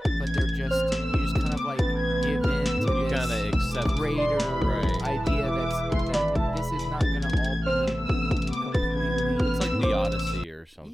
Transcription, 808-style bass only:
X:1
M:4/4
L:1/16
Q:1/4=138
K:Am
V:1 name="808-style bass" clef=bass
A,,,3 A,,,6- A,,, A,,,2 A,,,2 z2 | A,,,6 A,,,3 A,, A,,,6 | E,,,3 E,,,4 D,,,3/2 E,,,3/2 E,,,2 D,,,4 | E,,,6 E,,,2 ^G,,,2 E,,,3 F,,,3/2 E,,,3/2 |
A,,,3 A,,,6- A,,, A,,,2 A,,,2 z2 | A,,,6 A,,,3 A,, A,,,6 |]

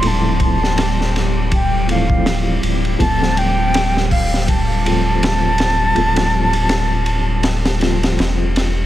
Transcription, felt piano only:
X:1
M:4/4
L:1/8
Q:"Swing 16ths" 1/4=81
K:Dm
V:1 name="Felt piano"
[F,A,CE]4- [F,A,CE] [E,F,A,C]3 | [F,A,CF]4- [F,A,CF] [F,A,CF]3 | [F,A,CF]4- [F,A,CF] [F,A,CF]3 |]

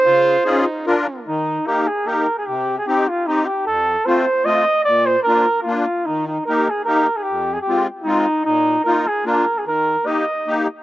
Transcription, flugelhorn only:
X:1
M:3/4
L:1/16
Q:"Swing" 1/4=150
K:Db
V:1 name="Flugelhorn"
c8 z4 | [K:Eb] E4 B2 A2 B3 A | G3 A G2 F2 E2 G2 | =A4 c4 e4 |
d2 c2 B4 F4 | E2 E2 B2 A2 B3 A | G3 A G2 z2 E4 | E4 B2 A2 B3 A |
B4 e6 z2 |]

